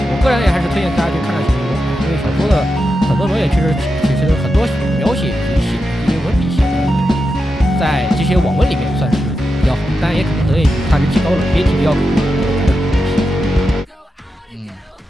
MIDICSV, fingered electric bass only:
0, 0, Header, 1, 2, 480
1, 0, Start_track
1, 0, Tempo, 508475
1, 447, Time_signature, 4, 2, 24, 8
1, 13078, End_track
2, 0, Start_track
2, 0, Title_t, "Fingered electric bass"
2, 0, Program_c, 0, 33
2, 0, Note_on_c, 0, 37, 91
2, 156, Note_off_c, 0, 37, 0
2, 199, Note_on_c, 0, 37, 85
2, 402, Note_off_c, 0, 37, 0
2, 435, Note_on_c, 0, 37, 84
2, 640, Note_off_c, 0, 37, 0
2, 656, Note_on_c, 0, 37, 85
2, 870, Note_off_c, 0, 37, 0
2, 906, Note_on_c, 0, 37, 82
2, 1116, Note_off_c, 0, 37, 0
2, 1134, Note_on_c, 0, 44, 88
2, 1350, Note_off_c, 0, 44, 0
2, 1405, Note_on_c, 0, 47, 78
2, 1608, Note_off_c, 0, 47, 0
2, 1630, Note_on_c, 0, 37, 85
2, 1840, Note_off_c, 0, 37, 0
2, 1874, Note_on_c, 0, 37, 87
2, 2082, Note_off_c, 0, 37, 0
2, 2112, Note_on_c, 0, 37, 79
2, 2322, Note_off_c, 0, 37, 0
2, 2363, Note_on_c, 0, 37, 91
2, 2738, Note_off_c, 0, 37, 0
2, 2842, Note_on_c, 0, 37, 77
2, 3033, Note_off_c, 0, 37, 0
2, 3086, Note_on_c, 0, 37, 79
2, 3276, Note_off_c, 0, 37, 0
2, 3332, Note_on_c, 0, 37, 81
2, 3520, Note_off_c, 0, 37, 0
2, 3562, Note_on_c, 0, 37, 81
2, 3754, Note_off_c, 0, 37, 0
2, 3809, Note_on_c, 0, 37, 81
2, 3998, Note_off_c, 0, 37, 0
2, 4053, Note_on_c, 0, 42, 90
2, 4241, Note_off_c, 0, 42, 0
2, 4291, Note_on_c, 0, 37, 91
2, 4665, Note_off_c, 0, 37, 0
2, 4767, Note_on_c, 0, 37, 91
2, 4957, Note_off_c, 0, 37, 0
2, 5013, Note_on_c, 0, 32, 91
2, 5201, Note_off_c, 0, 32, 0
2, 5251, Note_on_c, 0, 34, 81
2, 5440, Note_off_c, 0, 34, 0
2, 5492, Note_on_c, 0, 34, 84
2, 5681, Note_off_c, 0, 34, 0
2, 5726, Note_on_c, 0, 29, 84
2, 6102, Note_off_c, 0, 29, 0
2, 6218, Note_on_c, 0, 37, 86
2, 6590, Note_off_c, 0, 37, 0
2, 6699, Note_on_c, 0, 37, 87
2, 6885, Note_off_c, 0, 37, 0
2, 6933, Note_on_c, 0, 37, 90
2, 7121, Note_off_c, 0, 37, 0
2, 7179, Note_on_c, 0, 37, 85
2, 7365, Note_off_c, 0, 37, 0
2, 7418, Note_on_c, 0, 37, 88
2, 7604, Note_off_c, 0, 37, 0
2, 7675, Note_on_c, 0, 37, 94
2, 7855, Note_off_c, 0, 37, 0
2, 7893, Note_on_c, 0, 42, 94
2, 8081, Note_off_c, 0, 42, 0
2, 8129, Note_on_c, 0, 37, 91
2, 8503, Note_off_c, 0, 37, 0
2, 8611, Note_on_c, 0, 37, 90
2, 8799, Note_off_c, 0, 37, 0
2, 8864, Note_on_c, 0, 37, 96
2, 9047, Note_off_c, 0, 37, 0
2, 9089, Note_on_c, 0, 32, 85
2, 9278, Note_off_c, 0, 32, 0
2, 9344, Note_on_c, 0, 32, 93
2, 9527, Note_off_c, 0, 32, 0
2, 9578, Note_on_c, 0, 32, 99
2, 9947, Note_off_c, 0, 32, 0
2, 10052, Note_on_c, 0, 30, 104
2, 10279, Note_off_c, 0, 30, 0
2, 10286, Note_on_c, 0, 30, 91
2, 10509, Note_off_c, 0, 30, 0
2, 10515, Note_on_c, 0, 30, 98
2, 10745, Note_off_c, 0, 30, 0
2, 10750, Note_on_c, 0, 30, 94
2, 10986, Note_off_c, 0, 30, 0
2, 11004, Note_on_c, 0, 30, 89
2, 11233, Note_off_c, 0, 30, 0
2, 11242, Note_on_c, 0, 30, 88
2, 11464, Note_off_c, 0, 30, 0
2, 11470, Note_on_c, 0, 30, 94
2, 11705, Note_off_c, 0, 30, 0
2, 11718, Note_on_c, 0, 30, 92
2, 11949, Note_off_c, 0, 30, 0
2, 11967, Note_on_c, 0, 30, 100
2, 12193, Note_off_c, 0, 30, 0
2, 12207, Note_on_c, 0, 30, 94
2, 12416, Note_off_c, 0, 30, 0
2, 12422, Note_on_c, 0, 30, 94
2, 12658, Note_off_c, 0, 30, 0
2, 12671, Note_on_c, 0, 30, 88
2, 12902, Note_off_c, 0, 30, 0
2, 12924, Note_on_c, 0, 30, 91
2, 13078, Note_off_c, 0, 30, 0
2, 13078, End_track
0, 0, End_of_file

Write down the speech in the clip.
我个人也还是推荐大家去看看小说啊，因为小说的很多描写确实写写的很多描写以及写以及文笔写的，在这些网文里面算是比较好的。当然也可能得益于他人气高了，编辑比较给力啊，给他改了很多东西。嗯，